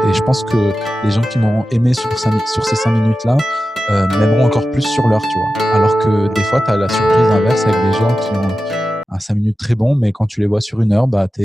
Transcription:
0, 0, Header, 1, 2, 480
1, 0, Start_track
1, 0, Tempo, 725514
1, 1774, Time_signature, 4, 2, 24, 8
1, 3698, Tempo, 757576
1, 4658, Tempo, 798935
1, 5816, End_track
2, 0, Start_track
2, 0, Title_t, "Guzheng"
2, 0, Program_c, 0, 107
2, 0, Note_on_c, 0, 45, 62
2, 0, Note_on_c, 0, 69, 77
2, 0, Note_on_c, 0, 72, 78
2, 333, Note_on_c, 0, 74, 82
2, 464, Note_on_c, 0, 86, 35
2, 490, Note_on_c, 0, 84, 39
2, 511, Note_on_c, 0, 81, 45
2, 536, Note_on_c, 0, 79, 47
2, 563, Note_on_c, 0, 76, 48
2, 568, Note_off_c, 0, 74, 0
2, 571, Note_on_c, 0, 74, 76
2, 676, Note_off_c, 0, 72, 0
2, 814, Note_on_c, 0, 72, 85
2, 1271, Note_off_c, 0, 86, 0
2, 1293, Note_off_c, 0, 69, 0
2, 1294, Note_off_c, 0, 45, 0
2, 1304, Note_on_c, 0, 69, 77
2, 1346, Note_off_c, 0, 69, 0
2, 1348, Note_on_c, 0, 69, 60
2, 1356, Note_off_c, 0, 84, 0
2, 1390, Note_off_c, 0, 69, 0
2, 1393, Note_on_c, 0, 69, 73
2, 1428, Note_off_c, 0, 69, 0
2, 1431, Note_on_c, 0, 69, 59
2, 1469, Note_off_c, 0, 81, 0
2, 1472, Note_off_c, 0, 69, 0
2, 1474, Note_on_c, 0, 69, 69
2, 1528, Note_off_c, 0, 69, 0
2, 1531, Note_on_c, 0, 69, 62
2, 1565, Note_off_c, 0, 79, 0
2, 1579, Note_off_c, 0, 69, 0
2, 1582, Note_on_c, 0, 69, 69
2, 1702, Note_off_c, 0, 76, 0
2, 1761, Note_off_c, 0, 74, 0
2, 1763, Note_off_c, 0, 72, 0
2, 1763, Note_on_c, 0, 72, 99
2, 1902, Note_off_c, 0, 72, 0
2, 1902, Note_on_c, 0, 74, 99
2, 2243, Note_on_c, 0, 76, 97
2, 2486, Note_off_c, 0, 76, 0
2, 2488, Note_on_c, 0, 76, 98
2, 2713, Note_on_c, 0, 50, 66
2, 2728, Note_off_c, 0, 74, 0
2, 2731, Note_on_c, 0, 74, 106
2, 3035, Note_off_c, 0, 69, 0
2, 3205, Note_on_c, 0, 81, 112
2, 3460, Note_off_c, 0, 81, 0
2, 3462, Note_on_c, 0, 81, 105
2, 3627, Note_off_c, 0, 76, 0
2, 3671, Note_on_c, 0, 45, 71
2, 3690, Note_off_c, 0, 50, 0
2, 3702, Note_on_c, 0, 69, 103
2, 3943, Note_off_c, 0, 74, 0
2, 4183, Note_on_c, 0, 76, 103
2, 4390, Note_off_c, 0, 81, 0
2, 4513, Note_off_c, 0, 45, 0
2, 4521, Note_on_c, 0, 45, 70
2, 4546, Note_off_c, 0, 69, 0
2, 4548, Note_on_c, 0, 69, 89
2, 4653, Note_on_c, 0, 52, 55
2, 4780, Note_on_c, 0, 57, 53
2, 4894, Note_on_c, 0, 60, 54
2, 4895, Note_off_c, 0, 69, 0
2, 4897, Note_on_c, 0, 69, 86
2, 5008, Note_on_c, 0, 64, 50
2, 5031, Note_on_c, 0, 72, 86
2, 5154, Note_on_c, 0, 74, 86
2, 5197, Note_off_c, 0, 74, 0
2, 5199, Note_on_c, 0, 74, 64
2, 5242, Note_off_c, 0, 76, 0
2, 5249, Note_off_c, 0, 74, 0
2, 5251, Note_on_c, 0, 74, 68
2, 5301, Note_off_c, 0, 74, 0
2, 5303, Note_on_c, 0, 74, 60
2, 5348, Note_off_c, 0, 74, 0
2, 5350, Note_on_c, 0, 74, 59
2, 5400, Note_off_c, 0, 74, 0
2, 5402, Note_on_c, 0, 74, 58
2, 5452, Note_off_c, 0, 74, 0
2, 5454, Note_on_c, 0, 74, 63
2, 5489, Note_off_c, 0, 74, 0
2, 5492, Note_on_c, 0, 74, 61
2, 5543, Note_off_c, 0, 74, 0
2, 5545, Note_on_c, 0, 74, 73
2, 5608, Note_off_c, 0, 52, 0
2, 5615, Note_on_c, 0, 52, 50
2, 5633, Note_on_c, 0, 76, 66
2, 5742, Note_off_c, 0, 57, 0
2, 5816, Note_off_c, 0, 45, 0
2, 5816, Note_off_c, 0, 52, 0
2, 5816, Note_off_c, 0, 60, 0
2, 5816, Note_off_c, 0, 64, 0
2, 5816, Note_off_c, 0, 69, 0
2, 5816, Note_off_c, 0, 72, 0
2, 5816, Note_off_c, 0, 74, 0
2, 5816, Note_off_c, 0, 76, 0
2, 5816, End_track
0, 0, End_of_file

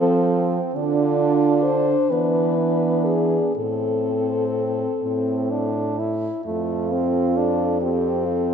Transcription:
0, 0, Header, 1, 5, 480
1, 0, Start_track
1, 0, Tempo, 890208
1, 400, Time_signature, 6, 3, 24, 8
1, 885, Tempo, 936037
1, 1365, Tempo, 983607
1, 2325, Tempo, 956938
1, 3285, Tempo, 895522
1, 4398, End_track
2, 0, Start_track
2, 0, Title_t, "French horn"
2, 0, Program_c, 0, 60
2, 0, Note_on_c, 0, 69, 78
2, 237, Note_off_c, 0, 69, 0
2, 401, Note_on_c, 0, 65, 62
2, 881, Note_on_c, 0, 72, 60
2, 889, Note_off_c, 0, 65, 0
2, 1118, Note_on_c, 0, 71, 53
2, 1126, Note_off_c, 0, 72, 0
2, 1596, Note_on_c, 0, 68, 51
2, 1603, Note_off_c, 0, 71, 0
2, 1836, Note_off_c, 0, 68, 0
2, 1839, Note_on_c, 0, 69, 52
2, 3028, Note_off_c, 0, 69, 0
2, 3290, Note_on_c, 0, 69, 44
2, 4398, Note_off_c, 0, 69, 0
2, 4398, End_track
3, 0, Start_track
3, 0, Title_t, "French horn"
3, 0, Program_c, 1, 60
3, 0, Note_on_c, 1, 60, 52
3, 407, Note_on_c, 1, 62, 58
3, 415, Note_off_c, 1, 60, 0
3, 1131, Note_on_c, 1, 59, 46
3, 1139, Note_off_c, 1, 62, 0
3, 1845, Note_off_c, 1, 59, 0
3, 1848, Note_on_c, 1, 60, 37
3, 2910, Note_off_c, 1, 60, 0
3, 3285, Note_on_c, 1, 65, 41
3, 3989, Note_off_c, 1, 65, 0
3, 4012, Note_on_c, 1, 67, 43
3, 4247, Note_on_c, 1, 65, 42
3, 4255, Note_off_c, 1, 67, 0
3, 4398, Note_off_c, 1, 65, 0
3, 4398, End_track
4, 0, Start_track
4, 0, Title_t, "French horn"
4, 0, Program_c, 2, 60
4, 0, Note_on_c, 2, 60, 41
4, 391, Note_off_c, 2, 60, 0
4, 638, Note_on_c, 2, 62, 39
4, 1113, Note_off_c, 2, 62, 0
4, 1127, Note_on_c, 2, 62, 32
4, 1362, Note_off_c, 2, 62, 0
4, 1365, Note_on_c, 2, 62, 33
4, 1832, Note_off_c, 2, 62, 0
4, 2085, Note_on_c, 2, 60, 32
4, 2507, Note_off_c, 2, 60, 0
4, 2567, Note_on_c, 2, 60, 37
4, 2809, Note_on_c, 2, 62, 34
4, 2816, Note_off_c, 2, 60, 0
4, 3050, Note_on_c, 2, 64, 37
4, 3058, Note_off_c, 2, 62, 0
4, 3278, Note_off_c, 2, 64, 0
4, 3281, Note_on_c, 2, 57, 41
4, 3529, Note_on_c, 2, 60, 46
4, 3537, Note_off_c, 2, 57, 0
4, 3773, Note_on_c, 2, 62, 43
4, 3781, Note_off_c, 2, 60, 0
4, 4008, Note_off_c, 2, 62, 0
4, 4012, Note_on_c, 2, 60, 43
4, 4398, Note_off_c, 2, 60, 0
4, 4398, End_track
5, 0, Start_track
5, 0, Title_t, "French horn"
5, 0, Program_c, 3, 60
5, 0, Note_on_c, 3, 53, 59
5, 318, Note_off_c, 3, 53, 0
5, 403, Note_on_c, 3, 50, 56
5, 1040, Note_off_c, 3, 50, 0
5, 1125, Note_on_c, 3, 52, 45
5, 1756, Note_off_c, 3, 52, 0
5, 1844, Note_on_c, 3, 45, 39
5, 2481, Note_off_c, 3, 45, 0
5, 2570, Note_on_c, 3, 45, 38
5, 3206, Note_off_c, 3, 45, 0
5, 3290, Note_on_c, 3, 41, 45
5, 4398, Note_off_c, 3, 41, 0
5, 4398, End_track
0, 0, End_of_file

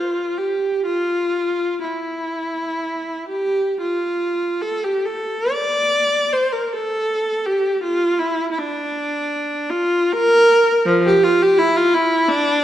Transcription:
0, 0, Header, 1, 2, 480
1, 0, Start_track
1, 0, Key_signature, -1, "major"
1, 0, Tempo, 950872
1, 435, Time_signature, 3, 2, 24, 8
1, 920, Tempo, 910470
1, 1400, Tempo, 1063830
1, 1880, Tempo, 817439
1, 2360, Tempo, 918836
1, 2840, Tempo, 805369
1, 3320, Tempo, 743494
1, 5240, Tempo, 828729
1, 5720, Tempo, 736196
1, 6200, Tempo, 694444
1, 7414, End_track
2, 0, Start_track
2, 0, Title_t, "Viola"
2, 0, Program_c, 0, 41
2, 0, Note_on_c, 0, 65, 71
2, 190, Note_on_c, 0, 67, 71
2, 194, Note_off_c, 0, 65, 0
2, 430, Note_on_c, 0, 65, 81
2, 435, Note_off_c, 0, 67, 0
2, 908, Note_off_c, 0, 65, 0
2, 928, Note_on_c, 0, 64, 62
2, 1646, Note_on_c, 0, 67, 77
2, 1651, Note_off_c, 0, 64, 0
2, 1863, Note_off_c, 0, 67, 0
2, 1885, Note_on_c, 0, 65, 72
2, 2360, Note_on_c, 0, 69, 85
2, 2362, Note_off_c, 0, 65, 0
2, 2472, Note_off_c, 0, 69, 0
2, 2478, Note_on_c, 0, 67, 76
2, 2590, Note_on_c, 0, 69, 82
2, 2597, Note_off_c, 0, 67, 0
2, 2834, Note_on_c, 0, 74, 104
2, 2838, Note_off_c, 0, 69, 0
2, 3311, Note_on_c, 0, 72, 89
2, 3317, Note_off_c, 0, 74, 0
2, 3435, Note_off_c, 0, 72, 0
2, 3438, Note_on_c, 0, 70, 77
2, 3560, Note_off_c, 0, 70, 0
2, 3571, Note_on_c, 0, 69, 90
2, 4043, Note_on_c, 0, 67, 87
2, 4046, Note_off_c, 0, 69, 0
2, 4280, Note_off_c, 0, 67, 0
2, 4283, Note_on_c, 0, 65, 90
2, 4516, Note_on_c, 0, 64, 86
2, 4520, Note_off_c, 0, 65, 0
2, 4716, Note_off_c, 0, 64, 0
2, 4724, Note_on_c, 0, 64, 64
2, 4769, Note_off_c, 0, 64, 0
2, 4769, Note_on_c, 0, 62, 86
2, 5464, Note_on_c, 0, 65, 101
2, 5471, Note_off_c, 0, 62, 0
2, 5714, Note_on_c, 0, 70, 127
2, 5716, Note_off_c, 0, 65, 0
2, 6187, Note_on_c, 0, 53, 99
2, 6197, Note_off_c, 0, 70, 0
2, 6310, Note_off_c, 0, 53, 0
2, 6324, Note_on_c, 0, 67, 96
2, 6437, Note_off_c, 0, 67, 0
2, 6446, Note_on_c, 0, 65, 104
2, 6559, Note_off_c, 0, 65, 0
2, 6577, Note_on_c, 0, 67, 103
2, 6684, Note_off_c, 0, 67, 0
2, 6688, Note_on_c, 0, 64, 112
2, 6799, Note_off_c, 0, 64, 0
2, 6813, Note_on_c, 0, 65, 106
2, 6922, Note_off_c, 0, 65, 0
2, 6932, Note_on_c, 0, 64, 104
2, 7165, Note_off_c, 0, 64, 0
2, 7176, Note_on_c, 0, 62, 114
2, 7411, Note_off_c, 0, 62, 0
2, 7414, End_track
0, 0, End_of_file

